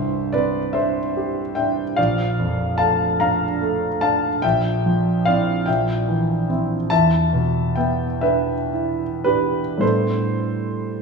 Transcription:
0.00 1.93 C2 soft
0.00 0.59 G2 soft
0.00 0.31 C5 soft
0.00 0.34 E5 medium
0.33 0.99 C4 soft
0.33 0.71 B4 soft
0.33 0.74 D5 medium
0.73 1.40 D4 soft
0.73 1.52 C5 soft
0.73 1.54 E5 medium
1.17 1.82 G4 soft
1.55 1.98 D4 soft
1.55 1.94 E5 soft
1.55 1.97 G5 medium
1.96 4.40 A#1 soft
1.96 2.75 D5 medium
1.96 2.77 F5 medium
2.39 3.04 F2 soft
2.78 3.45 A3 soft
2.78 3.17 F5 medium
2.78 3.19 A5 medium
3.20 3.86 D4 soft
3.20 3.98 F5 medium
3.20 4.02 A#5 medium
3.61 4.27 A3 soft
4.01 4.44 D4 soft
4.01 4.41 F5 medium
4.01 4.43 A5 medium
4.42 5.64 A#1 soft
4.42 5.23 E5 medium
4.42 5.26 G5 medium
4.86 5.51 F3 soft
5.25 5.64 C4 soft
5.25 5.64 E4 soft
5.25 5.65 D5 medium
5.25 5.67 F5 medium
5.66 6.87 A#1 soft
5.66 6.45 E5 soft
5.66 6.48 G5 medium
6.08 6.74 E3 soft
6.49 6.87 C4 soft
6.49 6.87 E4 soft
6.90 9.78 E2 soft
6.90 7.73 E5 medium
6.90 7.76 A5 medium
7.33 8.04 B2 soft
7.76 8.52 B3 soft
7.76 8.20 E5 soft
7.76 8.22 G5 medium
8.21 9.03 D4 soft
8.21 9.20 B4 medium
8.21 9.24 E5 medium
8.73 9.59 E4 soft
9.24 9.78 D4 soft
9.24 9.78 G4 soft
9.24 9.81 B4 medium
9.77 11.01 A2 soft
9.77 11.01 G3 soft
9.77 11.01 B3 soft
9.77 11.01 D4 soft
9.77 11.01 E4 soft
9.77 11.01 C5 medium
9.82 11.01 A4 soft

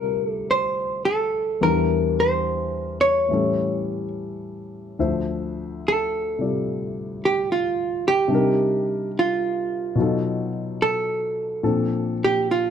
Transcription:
0.00 1.62 D2 soft
0.00 1.61 C3 soft
0.00 1.62 D3 soft
0.00 1.62 F3 soft
0.00 1.59 G3 soft
0.00 1.62 E4 soft
0.00 1.62 F4 soft
0.00 0.27 A#4 medium
0.00 1.62 C5 soft
0.00 1.62 D5 soft
0.27 0.50 A4 medium
0.51 1.02 C5 medium
1.05 1.63 A4 medium
1.61 3.29 E2 medium
1.61 3.28 E3 soft
1.61 3.28 G3 soft
1.61 3.29 D4 soft
1.61 3.29 A#4 medium
1.61 2.20 A#4 medium
2.20 3.01 C5 medium
3.01 4.08 C#5 medium
3.29 4.97 A2 soft
3.29 4.97 E3 soft
3.29 4.98 G3 soft
3.29 4.98 C#4 soft
3.33 4.99 A4 soft
4.99 8.31 D2 soft
4.99 8.31 D3 soft
4.99 8.31 F3 soft
4.99 8.31 C5 medium
4.99 8.31 E5 soft
5.88 7.21 A4 medium
6.39 8.26 C3 soft
6.39 8.28 G3 soft
6.39 8.31 F4 soft
6.39 8.31 D5 soft
7.25 7.48 G4 medium
7.52 8.05 F4 medium
8.08 9.11 G4 medium
8.28 9.95 C3 medium
8.28 9.96 G3 soft
8.28 9.96 D4 medium
8.33 9.97 D#4 soft
8.33 9.98 A#4 medium
9.19 10.52 F4 medium
9.95 11.61 B2 medium
9.95 11.63 F#3 soft
9.95 11.63 D#4 medium
10.00 11.64 F4 soft
10.00 11.63 A4 medium
10.82 12.17 A4 medium
11.63 12.70 A#2 medium
11.63 12.70 F3 soft
11.63 12.70 C4 soft
11.63 12.70 D4 soft
11.63 12.70 A4 medium
12.24 12.47 G4 medium
12.51 12.70 F4 medium

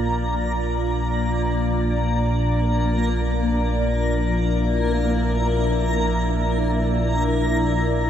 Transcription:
0.00 8.10 A#1 medium
0.00 8.10 A#2 medium
0.00 8.10 F3 medium
0.00 8.10 A#3 medium
0.00 8.10 D4 medium
0.00 4.17 F4 medium
0.00 8.10 D5 medium
0.00 8.10 A#5 medium
3.85 8.10 E4 medium

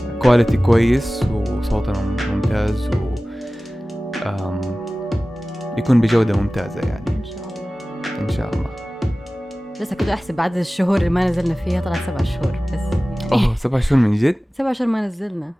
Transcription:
0.00 0.45 C#2 loud
0.00 3.13 B3 medium
0.00 3.13 D4 medium
0.00 3.13 A4 medium
0.00 1.20 C#5 medium
0.24 clap loud
0.24 closed hi-hat medium
0.48 0.72 F#2 loud
0.48 kick loud
0.48 closed hi-hat medium
0.73 0.96 B1 loud
0.73 kick loud
0.73 closed hi-hat medium
0.97 closed hi-hat medium
1.22 2.40 B1 loud
1.22 3.15 D5 medium
1.22 kick loud
1.22 closed hi-hat medium
1.46 closed hi-hat medium
1.70 closed hi-hat medium
1.95 open hi-hat medium
2.19 clap loud
2.19 closed hi-hat medium
2.43 2.90 B1 loud
2.43 kick loud
2.43 closed hi-hat medium
2.68 closed hi-hat medium
2.92 3.16 B1 loud
2.92 kick loud
2.92 cross-stick medium
2.92 closed hi-hat medium
3.17 7.03 E3 medium
3.17 7.03 G3 medium
3.17 7.03 F#4 medium
3.17 7.03 D5 medium
3.17 closed hi-hat medium
3.41 closed hi-hat soft
3.47 closed hi-hat soft
3.53 closed hi-hat medium
3.59 closed hi-hat medium
3.66 closed hi-hat medium
3.90 closed hi-hat medium
4.15 clap loud
4.15 closed hi-hat medium
4.38 closed hi-hat medium
4.63 closed hi-hat medium
4.87 closed hi-hat medium
5.12 kick loud
5.12 closed hi-hat medium
5.36 closed hi-hat soft
5.42 closed hi-hat soft
5.49 closed hi-hat medium
5.55 closed hi-hat medium
5.61 closed hi-hat medium
5.85 open hi-hat soft
6.10 clap loud
6.10 closed hi-hat medium
6.34 kick loud
6.34 closed hi-hat medium
6.58 closed hi-hat medium
6.83 kick medium
6.83 closed hi-hat medium
7.07 9.97 D3 medium
7.07 9.97 B3 medium
7.07 9.97 A4 medium
7.07 9.97 C#5 medium
7.07 kick loud
7.07 closed hi-hat medium
7.32 closed hi-hat soft
7.38 closed hi-hat medium
7.44 closed hi-hat medium
7.50 closed hi-hat medium
7.56 closed hi-hat medium
7.80 closed hi-hat medium
8.05 clap loud
8.05 closed hi-hat medium
8.29 kick loud
8.29 closed hi-hat medium
8.53 kick medium
8.53 closed hi-hat medium
8.78 closed hi-hat medium
9.02 kick loud
9.02 closed hi-hat medium
9.27 closed hi-hat medium
9.51 closed hi-hat medium
9.75 open hi-hat soft
10.00 kick loud
10.00 snare medium
10.97 11.60 E1 loud
10.97 13.35 E3 medium
10.97 13.35 G3 medium
10.97 13.35 F#4 medium
10.97 12.91 D5 medium
10.97 kick loud
10.97 closed hi-hat medium
11.22 closed hi-hat soft
11.28 closed hi-hat medium
11.34 closed hi-hat medium
11.40 closed hi-hat medium
11.46 closed hi-hat medium
11.58 12.16 E2 loud
11.70 closed hi-hat medium
11.95 clap loud
11.95 closed hi-hat medium
12.19 12.43 E1 loud
12.19 kick loud
12.19 closed hi-hat medium
12.43 12.90 B1 loud
12.43 kick medium
12.43 closed hi-hat medium
12.68 closed hi-hat medium
12.92 13.35 E1 loud
12.92 13.35 E5 medium
12.92 kick loud
12.92 closed hi-hat medium
13.17 closed hi-hat soft
13.23 closed hi-hat medium
13.29 closed hi-hat medium

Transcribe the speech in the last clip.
quality كويس وصوتنا ممتاز و آم يكون بجودة ممتازة يعني. إن شاء الله. إن شاء الله. لسه كنت أحسب عدد الشهور اللي ما نزلنا فيها طلعت سبع شهور بس يعني. أوه سبع شهور من جد؟ سبع شهور ما نزلنا.